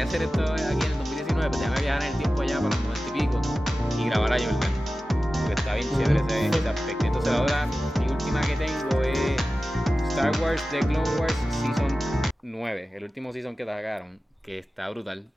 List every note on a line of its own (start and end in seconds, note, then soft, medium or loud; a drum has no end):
0.00 0.29 D3 medium
0.00 0.22 F3 medium
0.00 0.29 A#3 medium
0.00 0.23 C4 medium
0.00 0.30 C4 medium
0.00 0.22 D4 medium
0.00 0.21 A4 loud
0.00 0.30 A4 medium
0.00 0.33 A4 medium
0.00 0.33 D5 medium
0.00 0.31 C6 medium
0.10 0.25 D2 medium
0.10 open hi-hat loud
0.22 0.33 C4 medium
0.22 0.34 D4 medium
0.22 0.34 A4 medium
0.33 0.42 F2 loud
0.33 1.24 D#3 medium
0.33 0.70 G3 medium
0.33 1.24 G3 medium
0.33 1.25 A3 medium
0.33 0.70 C4 medium
0.33 0.69 D#4 medium
0.33 1.25 F4 medium
0.33 1.27 G4 medium
0.33 0.68 A4 loud
0.33 1.28 D#5 medium
0.33 1.28 A5 medium
0.33 kick loud
0.33 closed hi-hat medium
0.47 closed hi-hat medium
0.58 open hi-hat loud
0.70 0.99 C2 medium
0.70 0.80 C4 soft
0.70 0.81 D#4 medium
0.70 0.81 A4 medium
0.81 1.04 G3 medium
0.81 1.04 C4 medium
0.81 1.05 D#4 loud
0.81 1.06 A4 loud
0.81 kick loud
0.81 clap loud
0.81 closed hi-hat medium
0.94 closed hi-hat soft
1.05 1.27 G3 medium
1.05 1.28 C4 medium
1.05 1.29 D#4 medium
1.05 1.30 A4 medium
1.05 open hi-hat loud
1.18 closed hi-hat soft
1.28 2.20 D#3 medium
1.28 1.41 G3 medium
1.28 2.20 G3 medium
1.28 1.42 C4 medium
1.28 2.20 C4 medium
1.28 1.41 F4 medium
1.28 2.20 F4 medium
1.28 2.23 G4 medium
1.28 1.40 A#4 loud
1.28 2.23 F5 medium
1.28 2.23 C6 medium
1.28 kick loud
1.28 closed hi-hat medium
1.41 1.52 C4 medium
1.41 1.53 F4 medium
1.41 1.53 A#4 medium
1.41 closed hi-hat soft
1.52 1.61 D#2 medium
1.52 1.65 G3 medium
1.52 1.66 C4 medium
1.52 1.65 F4 medium
1.52 1.64 A#4 medium
1.52 open hi-hat loud
1.65 1.90 A#1 loud
1.65 1.76 C4 soft
1.65 1.76 F4 medium
1.65 1.77 A#4 medium
1.65 kick medium
1.77 2.13 G3 medium
1.77 2.13 C4 medium
1.77 2.13 F4 loud
1.77 2.12 A#4 loud
1.77 kick loud
1.77 clap loud
1.77 closed hi-hat medium
1.90 1.96 C2 medium
2.01 muted fingered electric bass stroke soft
2.01 open hi-hat loud
2.13 2.20 A#1 medium
2.13 2.24 C4 medium
2.13 2.25 F4 medium
2.13 2.24 A#4 medium
2.23 2.32 C#2 loud
2.23 3.15 D#3 medium
2.23 2.61 F3 medium
2.23 3.15 C4 medium
2.23 2.61 C4 medium
2.23 2.60 D#4 loud
2.23 3.19 F4 medium
2.23 3.16 F4 medium
2.23 2.59 G#4 loud
2.23 3.19 D#5 medium
2.23 4.13 C6 loud
2.23 kick loud
2.23 closed hi-hat medium
2.37 closed hi-hat soft
2.48 open hi-hat loud
2.60 2.89 G#2 loud
2.60 2.71 C4 medium
2.60 2.72 D#4 medium
2.60 2.72 G#4 medium
2.72 2.94 F3 medium
2.72 2.95 C4 medium
2.72 2.96 D#4 medium
2.72 2.97 G#4 medium
2.72 kick loud
2.72 clap loud
2.72 closed hi-hat medium
2.85 closed hi-hat soft
2.96 3.08 F3 medium
2.96 3.09 C4 medium
2.96 3.08 D#4 medium
2.96 3.07 G#4 medium
2.96 clap medium
2.96 open hi-hat loud
3.08 3.19 C4 soft
3.08 3.20 D#4 medium
3.08 3.20 G#4 medium
3.08 closed hi-hat soft
3.19 3.48 A#1 medium
3.19 4.10 D3 medium
3.19 3.32 F3 medium
3.19 4.10 A#3 medium
3.19 3.32 C4 medium
3.19 4.11 C4 medium
3.19 3.31 D4 medium
3.19 4.14 A4 medium
3.19 4.11 A4 medium
3.19 3.30 A4 medium
3.19 4.14 D5 medium
3.19 kick loud
3.19 closed hi-hat medium
3.32 3.43 C4 medium
3.32 3.43 D4 medium
3.32 3.43 A4 medium
3.32 closed hi-hat soft
3.43 3.56 F3 medium
3.43 3.56 C4 medium
3.43 3.55 D4 medium
3.43 3.54 A4 medium
3.43 open hi-hat loud
3.56 3.66 C4 medium
3.56 3.67 D4 medium
3.56 3.67 A4 medium
3.56 kick medium
3.56 closed hi-hat soft
3.67 4.03 F3 medium
3.67 4.04 C4 medium
3.67 4.03 D4 loud
3.67 4.02 A4 loud
3.67 kick loud
3.67 clap loud
3.67 closed hi-hat medium
3.80 4.08 A#2 medium
3.91 open hi-hat loud
4.03 4.14 C4 soft
4.03 4.15 D4 medium
4.03 4.14 A4 medium
4.14 4.23 F2 loud
4.14 5.05 D#3 medium
4.14 4.51 G3 medium
4.14 5.05 G3 medium
4.14 5.06 A3 medium
4.14 4.51 C4 medium
4.14 4.51 D#4 loud
4.14 5.06 F4 medium
4.14 5.09 G4 medium
4.14 4.49 A4 loud
4.14 5.09 D#5 medium
4.14 5.09 A5 medium
4.14 kick loud
4.14 closed hi-hat medium
4.27 closed hi-hat medium
4.39 open hi-hat loud
4.51 4.79 C2 loud
4.51 4.61 C4 soft
4.51 4.62 D#4 medium
4.51 4.62 A4 medium
4.62 4.85 G3 medium
4.62 4.85 C4 medium
4.62 4.86 D#4 medium
4.62 4.87 A4 loud
4.62 kick loud
4.62 clap loud
4.62 closed hi-hat medium
4.75 closed hi-hat soft
4.86 4.99 G3 medium
4.86 4.99 C4 medium
4.86 4.98 D#4 medium
4.86 4.97 A4 medium
4.86 open hi-hat loud
4.98 5.09 C4 soft
4.98 5.10 D#4 medium
4.98 5.10 A4 medium
4.98 closed hi-hat soft
5.09 6.00 D#3 medium
5.09 5.22 G3 medium
5.09 6.01 G3 medium
5.09 6.01 C4 medium
5.09 5.23 C4 medium
5.09 5.22 F4 medium
5.09 6.01 F4 medium
5.09 6.04 G4 medium
5.09 5.21 A#4 loud
5.09 6.04 F5 medium
5.09 7.93 C6 medium
5.09 kick loud
5.09 closed hi-hat medium
5.22 5.33 C4 medium
5.22 5.34 F4 medium
5.22 5.34 A#4 medium
5.22 closed hi-hat soft
5.33 5.42 D#2 medium
5.33 5.46 G3 medium
5.33 5.46 C4 medium
5.33 5.46 F4 medium
5.33 5.44 A#4 medium
5.33 open hi-hat loud
5.46 5.70 A#1 loud
5.46 5.57 A#4 medium
5.46 kick medium
5.57 5.94 G3 medium
5.57 5.94 C4 medium
5.57 5.93 F4 loud
5.57 5.92 A#4 medium
5.57 kick loud
5.57 clap loud
5.57 closed hi-hat medium
5.70 5.77 C2 medium
5.82 muted fingered electric bass stroke soft
5.82 open hi-hat loud
5.93 6.01 A#1 medium
5.93 6.04 C4 medium
5.93 6.05 F4 medium
5.93 6.05 A#4 medium
6.05 6.13 C#2 loud
6.05 6.96 D#3 medium
6.05 6.42 F3 medium
6.05 6.96 C4 medium
6.05 6.42 C4 medium
6.05 6.41 D#4 medium
6.05 6.99 F4 medium
6.05 6.97 F4 medium
6.05 6.40 G#4 loud
6.05 6.99 D#5 medium
6.05 kick loud
6.05 closed hi-hat medium
6.18 closed hi-hat soft
6.29 open hi-hat loud
6.41 6.70 G#2 medium
6.41 6.52 C4 medium
6.41 6.52 D#4 medium
6.41 6.53 G#4 medium
6.52 6.75 F3 medium
6.52 6.76 C4 medium
6.52 6.76 D#4 loud
6.52 6.77 G#4 medium
6.52 kick loud
6.52 clap loud
6.52 closed hi-hat medium
6.66 closed hi-hat soft
6.76 6.89 F3 medium
6.76 6.89 C4 medium
6.76 6.88 D#4 medium
6.76 6.87 G#4 medium
6.76 clap medium
6.76 open hi-hat medium
6.89 6.99 C4 soft
6.89 7.01 D#4 medium
6.89 7.00 G#4 medium
6.89 closed hi-hat soft
7.00 7.91 D3 medium
7.00 7.13 F3 medium
7.00 7.91 A#3 medium
7.00 7.13 C4 medium
7.00 7.91 C4 medium
7.00 7.12 D4 medium
7.00 7.95 A4 medium
7.00 7.92 A4 medium
7.00 7.11 A4 medium
7.00 7.95 D5 medium
7.00 kick loud
7.00 closed hi-hat medium
7.12 7.20 A#1 medium
7.12 7.23 C4 medium
7.12 7.24 D4 medium
7.12 7.24 A4 medium
7.12 closed hi-hat soft
7.24 7.32 A#2 medium
7.24 7.37 F3 medium
7.24 7.37 C4 medium
7.24 7.36 D4 medium
7.24 7.35 A4 medium
7.24 open hi-hat loud
7.36 7.44 A#1 loud
7.36 7.47 C4 soft
7.36 7.47 D4 medium
7.36 7.48 A4 medium
7.36 closed hi-hat soft
7.47 7.84 F3 medium
7.47 7.84 C4 loud
7.47 7.84 D4 medium
7.47 7.83 A4 loud
7.47 kick loud
7.47 clap loud
7.47 closed hi-hat medium
7.61 7.68 A#2 medium
7.72 7.87 D2 medium
7.72 open hi-hat loud
7.84 7.94 C4 soft
7.84 7.96 D4 medium
7.84 7.95 A4 medium
7.95 8.03 F2 loud
7.95 8.86 D#3 medium
7.95 8.32 G3 medium
7.95 8.86 G3 medium
7.95 8.87 A3 medium
7.95 8.32 C4 medium
7.95 8.31 D#4 medium
7.95 8.87 F4 medium
7.95 9.84 G4 medium
7.95 8.30 A4 medium
7.95 8.90 D#5 medium
7.95 8.90 A5 medium
7.95 kick loud
7.95 closed hi-hat medium
8.08 closed hi-hat medium
8.20 open hi-hat loud
8.31 8.60 C2 loud
8.31 8.42 C4 soft
8.31 8.42 D#4 medium
8.31 8.43 A4 medium
8.43 8.65 G3 medium
8.43 8.66 C4 loud
8.43 8.67 D#4 loud
8.43 8.67 A4 loud
8.43 kick loud
8.43 clap loud
8.43 closed hi-hat medium
8.56 closed hi-hat soft
8.66 8.79 G3 medium
8.66 8.79 C4 medium
8.66 8.78 D#4 medium
8.66 8.77 A4 medium
8.66 open hi-hat medium
8.79 8.90 C4 soft
8.79 8.91 D#4 medium
8.79 8.91 A4 medium
8.79 closed hi-hat medium
8.90 9.81 D#3 medium
8.90 9.03 G3 medium
8.90 9.82 G3 medium
8.90 9.04 C4 medium
8.90 9.82 C4 medium
8.90 9.03 F4 medium
8.90 9.82 F4 medium
8.90 9.02 A#4 medium
8.90 9.85 F5 medium
8.90 11.74 C6 loud
8.90 kick loud
8.90 closed hi-hat medium
9.03 9.14 C4 soft
9.03 9.14 F4 medium
9.03 9.15 A#4 medium
9.03 closed hi-hat soft
9.14 9.23 D#2 loud
9.14 9.27 G3 medium
9.14 9.27 C4 medium
9.14 9.26 F4 medium
9.14 9.25 A#4 medium
9.14 open hi-hat loud
9.26 9.51 A#1 loud
9.26 9.37 C4 medium
9.26 9.38 F4 medium
9.26 9.38 A#4 medium
9.26 kick medium
9.38 9.75 G3 medium
9.38 9.75 C4 loud
9.38 9.74 F4 medium
9.38 9.73 A#4 loud
9.38 kick loud
9.38 clap loud
9.38 closed hi-hat medium
9.51 9.58 C2 medium
9.62 muted fingered electric bass stroke soft
9.62 open hi-hat loud
9.74 9.82 A#1 medium
9.74 9.85 C4 soft
9.74 9.86 F4 medium
9.74 9.86 A#4 medium
9.86 9.94 C#2 loud
9.86 10.77 D#3 medium
9.86 10.22 F3 medium
9.86 10.77 C4 medium
9.86 10.23 C4 medium
9.86 10.22 D#4 loud
9.86 10.81 F4 medium
9.86 10.77 F4 medium
9.86 10.21 G#4 loud
9.86 10.81 D#5 medium
9.86 kick loud
9.86 closed hi-hat medium
9.99 closed hi-hat medium
10.10 open hi-hat loud
10.22 10.51 G#2 medium
10.22 10.33 C4 medium
10.22 10.33 D#4 medium
10.22 10.33 G#4 medium
10.22 closed hi-hat soft
10.33 10.56 F3 medium
10.33 10.57 C4 medium
10.33 10.57 D#4 medium
10.33 10.58 G#4 loud
10.33 kick loud
10.33 clap loud
10.33 closed hi-hat medium
10.47 closed hi-hat soft
10.57 10.80 F3 medium
10.57 10.81 C4 medium
10.57 10.82 D#4 medium
10.57 10.82 G#4 medium
10.57 clap medium
10.57 open hi-hat loud
10.70 closed hi-hat medium
10.81 11.10 A#1 medium
10.81 11.72 D3 medium
10.81 10.94 F3 medium
10.81 11.72 A#3 medium
10.81 11.72 C4 medium
10.81 10.94 C4 medium
10.81 10.93 D4 medium
10.81 11.76 A4 medium
10.81 11.73 A4 medium
10.81 10.92 A4 medium
10.81 11.76 D5 medium
10.81 kick loud
10.81 closed hi-hat medium
10.93 11.04 C4 soft
10.93 11.05 D4 medium
10.93 11.05 A4 medium
10.93 closed hi-hat soft
11.05 11.18 F3 medium
11.05 11.18 C4 medium
11.05 11.17 D4 medium
11.05 11.16 A4 medium
11.05 open hi-hat loud
11.17 11.28 C4 medium
11.17 11.29 D4 medium
11.17 11.29 A4 medium
11.17 kick medium
11.17 closed hi-hat soft
11.29 11.65 F3 medium
11.29 11.66 C4 medium
11.29 11.65 D4 medium
11.29 11.64 A4 loud
11.29 kick loud
11.29 clap loud
11.29 closed hi-hat medium
11.42 11.70 A#2 medium
11.42 closed hi-hat soft
11.53 open hi-hat loud
11.65 11.76 C4 medium
11.65 11.77 D4 medium
11.65 11.77 A4 medium
11.65 closed hi-hat soft
11.76 11.85 F2 medium
11.76 12.31 D#3 medium
11.76 12.31 G3 medium
11.76 12.13 G3 medium
11.76 12.31 A3 medium
11.76 12.13 C4 loud
11.76 12.13 D#4 loud
11.76 12.31 F4 medium
11.76 12.31 G4 medium
11.76 12.11 A4 loud
11.76 12.31 D#5 medium
11.76 12.31 A5 medium
11.76 kick loud
11.76 closed hi-hat medium
11.76 tambourine medium
11.89 closed hi-hat medium
11.89 tambourine soft
12.01 open hi-hat loud
12.13 12.31 C2 medium
12.13 12.23 C4 medium
12.13 12.24 D#4 medium
12.13 12.24 A4 medium
12.13 tambourine medium
12.24 12.31 G3 medium
12.24 12.31 C4 medium
12.24 12.31 D#4 loud
12.24 12.31 A4 loud
12.24 kick loud
12.24 clap loud
12.24 closed hi-hat medium